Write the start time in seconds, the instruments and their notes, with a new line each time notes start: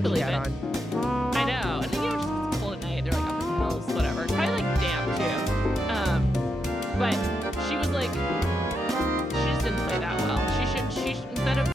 Already playing: upright bass G2, trombone section A#3 C4 D4 D#4
0.04 grand piano F3 A#3 D#4 G4
0.15 upright bass C2, kick, snare, hi-hat pedal, ride
0.44 upright bass B1, trombone section C#3 A3 B3, kick, ride
0.61 grand piano D#3 G#3 C#4 F4, muted upright bass stroke
0.73 upright bass A1, kick, snare, hi-hat pedal, ride
0.91 grand piano D#3 G#3 C#4 F#4, trombone B3, ride
1.02 upright bass C#2, kick, ride
1.32 upright bass B1, trombone C#4, kick, snare, hi-hat pedal, ride
1.62 upright bass A#1, trombone section C3 G3 A#3 D4, grand piano D3 G3 C4 F4, kick, ride
1.81 snare
1.92 upright bass A1, trombone D4, kick, snare, hi-hat pedal, ride
2.11 ride
2.22 upright bass G1, trombone section D#3 B3 F4, kick, ride
2.26 trombone D#4
2.52 upright bass B1, kick, snare, hi-hat pedal, ride
2.71 muted upright bass stroke
2.81 upright bass C2, trombone section C3 A#3 D#4, kick, ride
3.11 upright bass D#2, trombone D#4, kick, snare, hi-hat pedal, ride
3.29 ride
3.40 upright bass F2, trombone section C3 F3 A3 D#4, kick, snare, ride
3.45 trombone F4
3.58 grand piano G3 C4 F4 A4, kick
3.69 upright bass A2, hi-hat pedal
3.88 grand piano A#2 G3 C4 F4 G4, snare
3.99 upright bass A#2, trombone section C3 G3 A#3 D4, kick, crash
4.18 muted upright bass stroke
4.28 upright bass G2, trombone section F3 G3 D4, grand piano G3 C4 F4 A4, kick, hi-hat pedal, ride
4.33 trumpet section C4 F4 G4 D5
4.46 ride
4.58 upright bass C2, trombone section G3 D4 F4, trumpet section D4 G4 C5 F5, kick, ride
4.75 trombone section G3 D4 G4, trumpet section F4 C5 D5 G5, kick, crash
4.87 upright bass A#1, hi-hat pedal
5.06 grand piano G3 C4 F4 A4, trombone section G3 D4 F4, trumpet section D4 G4 C5 F5
5.16 upright bass A1, trombone section D#3 G3 A3 C4 D#4, trumpet section C4 G4 A4 D#5, kick, ride
5.26 snare
5.35 muted upright bass stroke, snare
5.46 upright bass G1, trombone section D#3 G3 C4, trumpet section A3 D#4 G4 C5, kick, hi-hat pedal, ride
5.65 grand piano C4 D#4 F#4 A4
5.75 upright bass D2, trombone section D3 F#3 A3 C4 D4, trumpet section C4 F#4 A4 D5, kick, ride
5.94 snare
6.05 upright bass C2, kick, snare, hi-hat pedal, ride
6.23 kick
6.33 upright bass A#1, trombone section D3 G3 A#3 F4, grand piano C4 F4 A#4 D5, kick, ride
6.44 upright bass G1
6.53 upright bass F1
6.64 upright bass D2, trombone section A#3 D4 F4, trumpet section D4 G4 A#4 F5, kick, hi-hat pedal, ride
6.82 ride
6.94 upright bass G2, trombone section A#3 D4 G4, trumpet section F4 A#4 D5 G5, kick
7.12 trombone section D3 F3 A3, trumpet section G4 D5 F5 A5, snare, ride
7.23 upright bass D#2, hi-hat pedal
7.41 trombone section A#3 D4 G4, trumpet section F4 A#4 D5 G5, ride
7.53 upright bass D2, trombone section G#3 C4 F4, trumpet section D4 G#4 C5 F5, kick, ride
7.82 upright bass F2, trombone section F3 G#3 D4, trumpet section C4 F4 G#4 D5, kick, hi-hat pedal, ride
8.01 snare, ride
8.12 upright bass C#2, trombone section C#3 G3 G#3 B3 F4, trumpet section C#4 G#4 B4 F5, kick, ride
8.29 grand piano F3 A#3 D#4 G4
8.42 upright bass F2, trombone section B2 F3 G#3, trumpet section F4 B4 C#5 G#5, kick, hi-hat pedal, ride
8.69 upright bass D#2, trombone section D#3 A#3 C4 D#4, kick, ride
8.73 trombone section D#3 G3 A#3, trumpet section G4 D5 D#5 A#5
8.89 trombone section D#3 G3 C4, trumpet section A#4 D#5, snare, ride
8.93 trumpet section G5 C6
8.99 upright bass D2, grand piano F3 A#3 D#4 G4, hi-hat pedal
9.19 ride
9.30 upright bass C2, trombone section D#3 G3 A#3, trumpet section G4 D5 D#5 A#5, kick, ride
9.59 upright bass A#1, trombone section A#3 D#4 G4, trumpet section D#4 A#4 D5 G5, kick, hi-hat pedal, ride
9.78 snare, ride
9.89 upright bass B1, trombone section C#3 A3 B3 D#4 F#4, trumpet section D#4 A4 C#5 F#5, kick, ride
10.08 trombone section A3 D#4 F#4, trumpet section D#4 A4 C#5 F#5
10.18 upright bass G#1, grand piano D#3 G#3 C#4 F#4, kick, snare, hi-hat pedal, ride
10.36 trombone section D#3 F#3 A3, trumpet section F#4 C#5 D#5 A5, kick, ride
10.47 upright bass F#1, kick, ride
10.77 upright bass G#1, kick, hi-hat pedal, ride
10.95 grand piano G3 C4 F4 C5, muted upright bass stroke, snare, ride
11.06 upright bass A#1, trombone section C3 G3 A#3 D4, kick, ride
11.24 muted upright bass stroke
11.36 upright bass C2, trombone section F3 G3 D4, trumpet section C4 F4 G4 D5, kick, hi-hat pedal, ride
11.54 ride
11.64 upright bass F2, trombone section G3 D4 F4, trumpet section D4 G4 C5 F5, kick, ride